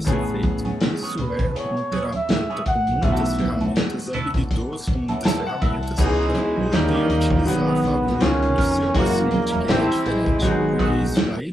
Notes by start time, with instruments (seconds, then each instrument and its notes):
0.05 fingered electric bass A1, grand piano C#3 A3 B3, clean electric guitar E3 B3 C#4 G#4, kick, closed hi-hat, low conga
0.09 grand piano G#4
0.29 muted clean electric guitar stroke
0.43 muted clean electric guitar stroke, kick, closed hi-hat, high conga
0.65 clean electric guitar E3 B3 C#4 G#4, closed hi-hat, high conga
0.81 muted clean electric guitar stroke, snare, closed hi-hat
1.03 clean electric guitar E3 B3 C#4 G#4
1.18 flugelhorn B4, muted clean electric guitar stroke, closed hi-hat, low conga
1.39 muted clean electric guitar stroke, kick, closed hi-hat, low conga
1.55 clean electric guitar E3 B3 C#4 G#4, flugelhorn C#5, closed hi-hat
1.76 muted clean electric guitar stroke, closed hi-hat
1.92 clean electric guitar E3 B3 C#4 G#4, closed hi-hat, muted conga, high conga
2.12 flugelhorn E5, muted clean electric guitar stroke, closed hi-hat, high conga
2.29 muted clean electric guitar stroke, snare, closed hi-hat, high conga
2.50 clean electric guitar E3 B3 C#4 G#4, closed hi-hat
2.66 flugelhorn F#5, muted fingered electric bass stroke, kick, closed hi-hat, muted conga
2.87 fingered electric bass B1, muted clean electric guitar stroke, closed hi-hat
3.01 fingered electric bass B1, grand piano E3 A3 B3 F4, clean electric guitar F#3 B3 E4 A4, flugelhorn E5, kick, closed hi-hat, muted conga, low conga
3.11 grand piano F#4
3.24 muted clean electric guitar stroke, closed hi-hat
3.39 muted clean electric guitar stroke, closed hi-hat, muted conga, high conga
3.60 clean electric guitar F#3 B3 E4 A4, closed hi-hat, high conga
3.76 muted clean electric guitar stroke, snare, closed hi-hat
3.98 muted clean electric guitar stroke, closed hi-hat
4.13 clean electric guitar F#3 B3 E4 A4, closed hi-hat, low conga
4.34 muted clean electric guitar stroke, kick, closed hi-hat, low conga
4.51 muted clean electric guitar stroke, kick, closed hi-hat, muted conga
4.73 muted clean electric guitar stroke, closed hi-hat
4.88 kick, closed hi-hat, muted conga, high conga
5.08 clean electric guitar F#3 B3 E4 A4, closed hi-hat, high conga
5.24 clean electric guitar F#3 B3 E4 A4, grand piano A5, snare, closed hi-hat, muted conga, high conga
5.46 grand piano F#5, muted clean electric guitar stroke
5.61 fingered electric bass C2, clean electric guitar F#3 B3 E4 A4, grand piano E5, kick, closed hi-hat
5.83 muted clean electric guitar stroke, closed hi-hat
5.97 fingered electric bass C#2, grand piano E3 B3 C#4 D#4 F#4, horn section E3 D#4 G#4, clean electric guitar E3 B3 D#4 G#4, flugelhorn G#3, kick, crash, muted conga, low conga
6.06 grand piano G#4
6.35 horn section B2 G#3 E4, closed hi-hat, high conga
6.57 fingered electric bass B1, muted clean electric guitar stroke, high conga
6.71 fingered electric bass D#2, horn section C#3 G3 D#4, grand piano D#3 G3 A#3 C#4 G4, flugelhorn A#3, muted clean electric guitar stroke, snare, closed hi-hat, muted conga
6.94 clean electric guitar D#3 A#3 C#4 G4, muted fingered electric bass stroke
7.09 fingered electric bass D#2, muted clean electric guitar stroke, closed hi-hat, muted conga
7.30 muted clean electric guitar stroke, kick, low conga
7.45 fingered electric bass G#1, grand piano D#3 F#3 G#3 B3 F#4, flugelhorn B3, muted clean electric guitar stroke, closed hi-hat, muted conga
7.68 clean electric guitar F#3 B3 D#4 G#4
7.82 fingered electric bass B1, muted clean electric guitar stroke, closed hi-hat, high conga
8.04 muted clean electric guitar stroke, snare, high conga
8.20 fingered electric bass C#2, grand piano D#3 A#3 B3 C#4 F4, flugelhorn C#4, snare, closed hi-hat, high conga
8.43 closed hi-hat
8.58 fingered electric bass F1, clean electric guitar F3 B3 D#4 A#4, kick, closed hi-hat
8.79 muted clean electric guitar stroke, snare
8.94 fingered electric bass F#1, horn section C#3 A#3 F#4, grand piano E3 G#3 A#3 C#4 F4, clean electric guitar G#3 C#4 E4 A#4, flugelhorn A#3, kick, closed hi-hat, low conga
9.03 grand piano F#4
9.16 muted clean electric guitar stroke
9.31 horn section A#2 G#3 C#4, muted clean electric guitar stroke, closed hi-hat, muted conga, high conga
9.52 fingered electric bass E1, clean electric guitar G#3 C#4 E4 A#4, closed hi-hat, high conga
9.67 fingered electric bass A1, horn section C3 C4 E4, grand piano E3 C4 G4, clean electric guitar G3 C4 E4 A4, flugelhorn C4, snare, closed hi-hat
9.90 muted fingered electric bass stroke
10.06 fingered electric bass A1, flugelhorn G#3, muted clean electric guitar stroke, closed hi-hat
10.26 muted clean electric guitar stroke, kick, low conga
10.41 fingered electric bass G#1, horn section D#3 B3 F#4, grand piano F#3 G#3 B3 D#4 G4, muted clean electric guitar stroke, kick, closed hi-hat, muted conga
10.51 grand piano G#4
10.78 fingered electric bass B1, horn section D#3 B3 F#4, clean electric guitar F#3 B3 D#4 G#4, kick, closed hi-hat, high conga
11.00 muted clean electric guitar stroke, high conga
11.15 muted clean electric guitar stroke, snare, closed hi-hat, high conga